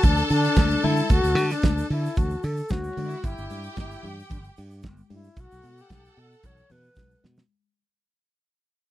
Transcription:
Already playing: A4 A5
0.03 D2 D4, kick, closed hi-hat, muted conga, low conga, shaker
0.17 shaker
0.30 D3 D4, open hi-hat, shaker
0.44 shaker
0.56 D2, kick, snare, closed hi-hat, high conga, shaker
0.70 shaker
0.82 D3 E4, open hi-hat, high conga
0.97 shaker
1.09 D2 F#4, kick, closed hi-hat, muted conga, shaker
1.23 D2, shaker
1.35 D3, open hi-hat, muted conga, shaker
1.50 D4, snare, shaker
1.62 D2, kick, snare, closed hi-hat, high conga, shaker
1.78 shaker
1.90 D3 E4, open hi-hat
2.05 shaker
2.16 D2 F#4, kick, closed hi-hat, muted conga, low conga, shaker
2.30 shaker
2.43 D3 A4, open hi-hat, shaker
2.57 shaker
2.69 D2 F#4, kick, snare, closed hi-hat, high conga, shaker
2.84 shaker
2.89 C#4 C#5
2.97 D3 D4 D5, open hi-hat, high conga
3.07 E4 E5, shaker
3.16 F#4 F#5
3.24 G1 E4 G4 G5, kick, closed hi-hat, shaker
3.38 G1, shaker
3.50 G2, open hi-hat, muted conga, shaker
3.63 shaker
3.76 G1 E4, kick, snare, closed hi-hat, high conga, shaker
3.91 shaker
4.03 G2, open hi-hat, low conga
4.19 shaker
4.30 G1 D4, kick, closed hi-hat, muted conga, low conga, shaker
4.44 shaker
4.57 G2, open hi-hat, shaker
4.70 shaker
4.82 G1, kick, snare, closed hi-hat, high conga, shaker
4.97 shaker
5.10 G2 E4, open hi-hat, high conga
5.24 shaker
5.36 B1 F#4 A4 F#5, kick, closed hi-hat, muted conga, shaker
5.51 B1, shaker
5.62 B2, open hi-hat, muted conga, shaker
5.78 G4, shaker
5.89 B1, kick, snare, closed hi-hat, high conga, shaker
6.05 shaker
6.17 B2 A4, open hi-hat
6.32 shaker
6.43 B1 C#5, kick, closed hi-hat, muted conga, low conga, shaker
6.57 shaker
6.70 B2 B4, open hi-hat, low conga, shaker
6.83 shaker
6.96 B1, kick, snare, high conga, shaker
7.11 shaker
7.24 B2, snare, high conga
7.37 snare, shaker

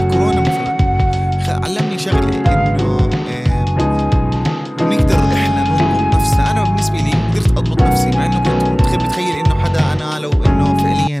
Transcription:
Already playing: F#1 C#3 F#3 A3 C#4 F#4 F#5
0.10 C#3 F#3 A3 C#4 F#4, closed hi-hat
0.32 E1, closed hi-hat
0.45 snare, closed hi-hat
0.66 muted fretless electric bass stroke, closed hi-hat
0.79 F#1, kick, closed hi-hat
0.99 kick, closed hi-hat
1.13 closed hi-hat
1.32 closed hi-hat
1.45 closed hi-hat
1.66 closed hi-hat
1.79 snare, closed hi-hat
1.99 snare, closed hi-hat
2.10 F#1 C#3 F#3 A3 C#4 G#4, kick, closed hi-hat
2.32 closed hi-hat
2.44 G#1 D3 F#3 G#3 B3 F#4 F5, kick, closed hi-hat
2.66 closed hi-hat
2.78 D3 F#3 G#3 B3 F#4 F#5, closed hi-hat
2.99 G#1, kick, closed hi-hat
3.12 snare, closed hi-hat
3.32 muted fretless electric bass stroke, closed hi-hat
3.46 F#1 G#5, kick, closed hi-hat
3.67 closed hi-hat
3.76 C#2 C#3 F3 G#3 B3 D#4, closed hi-hat
3.99 closed hi-hat
4.12 B1, kick, closed hi-hat
4.32 snare, closed hi-hat
4.45 snare, closed hi-hat
4.65 closed hi-hat
4.78 C#3 F3 G#3 B3 D#4, closed hi-hat
4.99 F1, kick, closed hi-hat
5.10 F#1 C#3 F#3 G#3 A3 C#4 G#5, kick, closed hi-hat, crash
5.33 closed hi-hat
5.46 closed hi-hat
5.66 closed hi-hat
5.78 C#3 F#3 G#3 A3 E4, snare, closed hi-hat
5.99 closed hi-hat
6.12 G#1, kick, closed hi-hat
6.33 kick, closed hi-hat
6.46 closed hi-hat
6.65 closed hi-hat
6.79 closed hi-hat
6.99 A1, closed hi-hat
7.12 A1, snare, closed hi-hat
7.32 snare, closed hi-hat
7.45 A#1, kick, closed hi-hat
7.66 closed hi-hat
7.77 B1 D#3 F#3 A3 B3 C#4 F#5, kick, closed hi-hat
7.99 closed hi-hat
8.12 G#5, closed hi-hat
8.32 closed hi-hat
8.45 D#3 F#3 A3 B3 C#4, snare, closed hi-hat
8.65 closed hi-hat
8.77 B1 A5, kick, closed hi-hat
9.00 closed hi-hat
9.13 closed hi-hat
9.32 muted fretless electric bass stroke, closed hi-hat
9.45 F#1, kick, closed hi-hat
9.66 snare, closed hi-hat
9.78 snare, closed hi-hat
9.99 closed hi-hat
10.12 closed hi-hat
10.32 kick, closed hi-hat
10.43 F#1 C#3 F#3 G#3 A3 C#4 G#5, kick, closed hi-hat
10.66 closed hi-hat
10.79 closed hi-hat
10.99 closed hi-hat

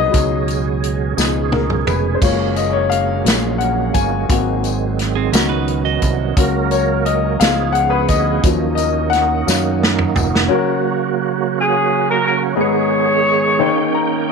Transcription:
Already playing: C2 B2 F#3 A#3 B3 D#4 F#4 G#4 A#4 B4 D#5
0.11 C#2 F#3 B3 C#4 D#4, kick, closed hi-hat, tambourine
0.48 closed hi-hat, tambourine
0.84 closed hi-hat
1.17 C#2 F3 G#3 B3 D#4 G#4, snare, tambourine
1.52 A#4, high tom
1.70 mid tom
1.87 F1 B4, mid tom, tambourine
2.15 C5
2.22 F#1 F#3 G#3 A#3 F4 C#5, kick, tambourine, crash
2.56 D#5, closed hi-hat, tambourine
2.73 C#5
2.90 F5, closed hi-hat
3.24 A#1 G#3 A#3 F4, closed hi-hat, tambourine
3.28 snare
3.58 F#5, closed hi-hat
3.94 G1 G#5, kick, closed hi-hat, tambourine
4.29 G#1 D#3 G#3 A#3 C4 F#4, kick, closed hi-hat, tambourine
4.64 closed hi-hat, tambourine
4.99 snare, closed hi-hat
5.15 C4 G#4
5.32 C#2 B3 C#4 D#4 F#4 A#4, snare, closed hi-hat, tambourine
5.49 D#4 B4
5.68 closed hi-hat
5.85 F#4 D#5
6.02 C2, kick, closed hi-hat, tambourine
6.36 C#2 F#3 A#3 C#4 F#4 A#4, kick, closed hi-hat, tambourine
6.71 C#5, closed hi-hat, tambourine
7.05 D#5, closed hi-hat
7.40 C#2 F3 B3 D#4 F4 G#4 F5, snare, closed hi-hat, tambourine
7.72 F#5, closed hi-hat
7.90 B4
8.08 D2 D#5, kick, closed hi-hat, tambourine
8.43 D#2 D#3 F3 F#3 A#3 C#4 D#4, kick, closed hi-hat, tambourine
8.75 D#5, closed hi-hat, tambourine
9.10 F#5, closed hi-hat
9.14 snare
9.46 F#2 F#3 C#4 F5, snare, tambourine
9.83 snare
9.99 mid tom
10.15 F1, floor tom, tambourine
10.35 snare
10.48 C#3 F#3 A#3 C#4 F#4 A#4
11.58 C#4 G#4
12.10 A#4
12.26 A#4
12.56 G#2 D#3 G#3 B3 D#4 G#4 B4
12.60 G#4 C#5
13.59 D#3 A#3 C#4 D#4 C5 G5
13.66 C#5
13.95 A#5

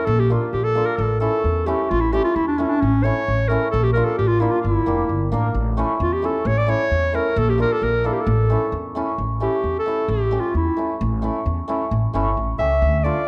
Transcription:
0.05 A#1 A4
0.19 G4
0.30 A#3 D4 F4
0.53 A#1 G4
0.64 A4
0.75 A#3 D4 F4
0.86 A#4
0.97 A1 A4
1.20 A3 C#4 E4 A4
1.44 E2
1.66 A3 C#4 E4 G4
1.90 A1 F4
2.00 E4
2.12 A3 C#4 E4 G4
2.24 F4
2.35 E2 E4
2.48 D4
2.58 A3 C#4 E4
2.70 D4
2.81 A1 C#4
3.04 A3 C#4 E4 C#5
3.28 A1
3.48 A3 C#4 E4 A#4
3.71 A#1 A4
3.83 G4
3.93 A#3 D4 F4 A#4
4.05 A4
4.18 A1 G4
4.28 F4
4.40 A#3 D4 E4 F4
4.51 F4
4.62 G1 E4
4.86 F1 A#3 D4 G4
5.09 G1
5.32 A1 A#3 D4 A#4
5.54 A1
5.77 A3 C#4 E4
6.00 E2 F4
6.13 G4
6.22 A3 C#4 E4 A4
6.45 A1 C#5
6.58 D5
6.67 A3 C#4 E4 C#5
6.91 E2
7.13 A3 C#4 E4 A#4
7.36 A#1 A4
7.49 G4
7.58 A#3 D4 F4 A#4
7.73 A4
7.82 A#1 A#4
8.04 A#3 D4 E4 A4
8.13 G4
8.21 A4
8.27 A1
8.50 A3 C#4 E4
8.72 E2
8.95 A3 C#4 E4
9.18 A1
9.40 A3 C#4 E4 G4
9.64 E2
9.79 A4
9.86 A3 C#4 E4
10.08 A1 G4
10.31 A3 C#4 G4
10.40 F4
10.54 E2 E4
10.77 A3 C#4 E4
11.01 A1
11.22 A3 C#4 E4
11.46 E2
11.68 A3 C#4 E4
11.91 A1
12.13 G1 A3 C#4 E4
12.37 A1
12.58 C#2 A3 C#4 G4 E5
12.82 D2
12.99 E5
13.04 A3 D4 F4 D5

